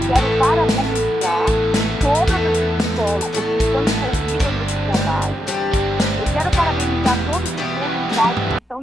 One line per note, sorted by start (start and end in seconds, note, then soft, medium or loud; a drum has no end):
0.00 0.12 G1 medium
0.00 0.13 E2 medium
0.00 0.14 B2 medium
0.00 0.17 E3 medium
0.00 0.16 G3 medium
0.00 0.18 E4 medium
0.00 0.17 G4 medium
0.00 closed hi-hat soft
0.15 1.07 A1 medium
0.15 0.69 A2 medium
0.15 0.69 E3 medium
0.15 0.69 A3 medium
0.15 0.70 B3 medium
0.15 0.70 A4 medium
0.15 kick loud
0.15 closed hi-hat medium
0.43 closed hi-hat medium
0.69 1.22 E3 medium
0.69 1.22 A3 medium
0.69 1.23 B3 medium
0.69 1.23 A4 medium
0.69 snare loud
0.69 closed hi-hat medium
0.82 snare soft
0.95 closed hi-hat medium
1.21 1.75 A2 medium
1.21 1.73 E3 medium
1.21 1.75 A3 medium
1.21 1.76 B3 medium
1.21 1.76 A4 medium
1.21 closed hi-hat medium
1.47 1.94 A1 medium
1.47 1.73 E3 medium
1.47 1.74 A3 medium
1.47 1.73 B3 medium
1.47 1.72 A4 medium
1.47 kick medium
1.47 closed hi-hat medium
1.51 1.72 A2 medium
1.73 2.25 A2 medium
1.73 2.27 E3 medium
1.73 2.27 A3 medium
1.73 2.28 B3 medium
1.73 snare loud
1.73 closed hi-hat medium
1.78 2.28 A4 medium
2.01 2.24 A1 medium
2.01 kick medium
2.01 closed hi-hat medium
2.15 closed hi-hat medium
2.28 3.19 E2 medium
2.28 2.81 A2 medium
2.28 2.79 E3 medium
2.28 2.81 A3 medium
2.28 2.81 B3 medium
2.28 2.82 A4 medium
2.28 kick loud
2.28 closed hi-hat medium
2.54 closed hi-hat medium
2.80 3.32 E3 medium
2.80 3.33 A3 medium
2.80 3.33 B3 medium
2.80 3.34 A4 medium
2.80 snare loud
2.80 closed hi-hat medium
2.94 snare soft
3.07 closed hi-hat medium
3.21 closed hi-hat medium
3.33 3.86 A2 medium
3.33 3.85 E3 medium
3.33 3.86 A3 medium
3.33 3.87 B3 medium
3.33 3.87 A4 medium
3.33 closed hi-hat medium
3.58 4.06 A1 medium
3.58 3.84 A2 medium
3.58 3.85 E3 medium
3.58 3.85 A3 medium
3.58 3.85 B3 medium
3.58 3.84 A4 medium
3.58 kick medium
3.58 closed hi-hat medium
3.85 4.37 A2 medium
3.85 4.40 E3 medium
3.85 4.40 A3 medium
3.85 4.40 B3 medium
3.85 4.40 A4 medium
3.85 snare loud
3.85 closed hi-hat medium
4.13 4.36 D2 medium
4.13 kick medium
4.13 closed hi-hat medium
4.28 closed hi-hat medium
4.39 5.31 G1 medium
4.39 4.93 G2 medium
4.39 4.93 D3 medium
4.39 4.92 G3 medium
4.39 4.93 C4 medium
4.39 4.93 D4 medium
4.39 4.95 G4 medium
4.39 kick loud
4.39 closed hi-hat medium
4.68 closed hi-hat medium
4.93 5.47 G3 medium
4.93 5.46 C4 medium
4.93 5.46 D4 medium
4.93 5.48 G4 medium
4.93 snare loud
4.93 closed hi-hat medium
5.22 closed hi-hat medium
5.47 5.99 G2 medium
5.47 5.99 D3 medium
5.47 5.99 G3 medium
5.47 5.99 C4 medium
5.47 6.00 D4 medium
5.47 6.02 G4 medium
5.47 closed hi-hat medium
5.72 6.19 G1 medium
5.72 5.97 G2 medium
5.72 5.98 D3 medium
5.72 6.00 G3 medium
5.72 5.98 C4 medium
5.72 5.97 D4 medium
5.72 6.02 G4 medium
5.72 kick medium
5.72 closed hi-hat medium
5.98 6.50 G2 medium
5.98 6.51 D3 medium
5.98 6.53 G3 medium
5.98 6.53 C4 medium
5.98 6.53 D4 medium
5.98 snare loud
5.98 closed hi-hat medium
6.03 6.54 G4 medium
6.26 6.49 F1 medium
6.26 kick medium
6.26 closed hi-hat medium
6.40 closed hi-hat medium
6.52 7.44 E1 medium
6.52 7.05 E2 medium
6.52 7.05 B2 medium
6.52 7.03 E3 medium
6.52 7.04 G3 medium
6.52 7.05 B3 medium
6.52 7.06 G4 medium
6.52 kick loud
6.52 closed hi-hat medium
6.80 closed hi-hat medium
7.04 7.57 E3 medium
7.04 7.57 G3 medium
7.04 7.58 B3 medium
7.04 7.58 G4 medium
7.04 snare loud
7.04 closed hi-hat medium
7.33 closed hi-hat medium
7.45 closed hi-hat medium
7.57 8.11 E2 medium
7.57 8.11 B2 medium
7.57 8.08 E3 medium
7.57 8.09 G3 medium
7.57 8.11 B3 medium
7.57 8.12 G4 medium
7.82 8.08 E2 medium
7.82 8.09 B2 medium
7.82 8.09 E3 medium
7.82 8.09 G3 medium
7.82 8.09 B3 medium
7.82 8.08 G4 medium
8.09 8.59 E2 medium
8.09 8.59 B2 medium
8.09 8.59 E3 medium
8.09 8.59 G3 medium
8.09 8.59 B3 medium
8.09 8.59 G4 medium
8.09 snare medium
8.24 high tom medium
8.32 8.54 A3 medium
8.32 8.56 B3 medium
8.37 8.57 C4 medium
8.37 mid tom medium
8.41 8.59 D4 medium
8.41 8.59 E4 medium
8.46 8.59 F4 medium
8.46 8.59 G4 medium
8.51 8.59 A4 medium
8.51 floor tom medium
8.55 8.59 B4 medium